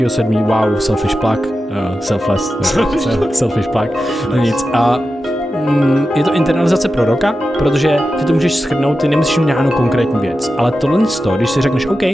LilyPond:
<<
  \new Staff \with { instrumentName = "Flute" } { \time 3/4 \key des \lydian \tempo 4 = 104 r16 f''16 ees''16 aes''16 r8 g''16 aes''16 r4 | r16 f''16 ees''16 c'''16 r8 aes''16 c'''16 r4 | r16 f''16 ees''16 c'''16 r8 aes''16 c'''16 r4 | r16 f''16 ees''16 aes''16 r8 g''16 aes''16 r4 |
r16 f''16 ees''16 aes''16 r8 g''16 aes''16 r4 | r16 f''16 ees''16 c'''16 r8 aes''16 c'''16 r8 ees'''16 r16 | r16 f''16 ees''16 c'''16 r8 aes''16 c'''16 r8 ees'''16 r16 | }
  \new Staff \with { instrumentName = "Grand piano" } { \time 3/4 \key des \lydian ees''16 r16 aes'16 c''16 g'16 r16 aes'16 f''16 c''16 r16 ees''16 r16 | f''16 r16 c''16 ees''16 aes'16 r16 c''16 aes''16 ees''16 r16 f''16 r16 | f''16 r16 c''16 ees''16 aes'16 r16 c''16 aes''16 ees''16 r16 f''16 r16 | ees''16 r16 aes'16 c''16 g'16 r16 aes'16 f''16 c''16 r16 ees''16 r16 |
ees''16 r16 aes'16 c''16 g'16 r16 aes'16 f''16 c''16 r16 ees''16 r16 | f''16 r16 c''16 ees''16 aes'16 r16 c''16 aes''16 ees''16 r16 f''16 r16 | f''16 r16 c''16 ees''16 aes'16 r16 c''16 aes''16 ees''16 r16 f''16 r16 | }
  \new Staff \with { instrumentName = "Marimba" } { \time 3/4 \key des \lydian f'16 r8 ees'16 f'16 g'16 r16 ees'16 c'16 aes'16 r8 | ees'16 r8 des'16 ees'16 f'16 r16 des'16 c'16 aes'16 r8 | ees'16 r8 des'16 ees'16 f'16 r16 des'16 c'16 aes'16 r8 | f'16 r8 ees'16 f'16 g'16 r16 ees'16 c'16 aes'16 r8 |
f'16 r8 ees'16 f'16 g'16 r16 ees'16 c'16 aes'16 r8 | ees'16 r8 des'16 ees'16 f'16 r16 des'16 c'16 aes'16 r8 | ees'16 r8 des'16 ees'16 f'16 r16 des'16 c'16 aes'16 r8 | }
  \new Staff \with { instrumentName = "Bassoon" } { \clef bass \time 3/4 \key des \lydian aes,2. | des,2.~ | des,2. | aes,2.~ |
aes,2. | des,2.~ | des,2. | }
>>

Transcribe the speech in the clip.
7. Wow, selfish plug, selfless, no, selfish plug, no nice. nic. A mm, je to internalizace proroka, protože ty to můžeš schrnout, ty nemusíš mít nějakou konkrétní věc. Ale tohle, když si řekneš, OK,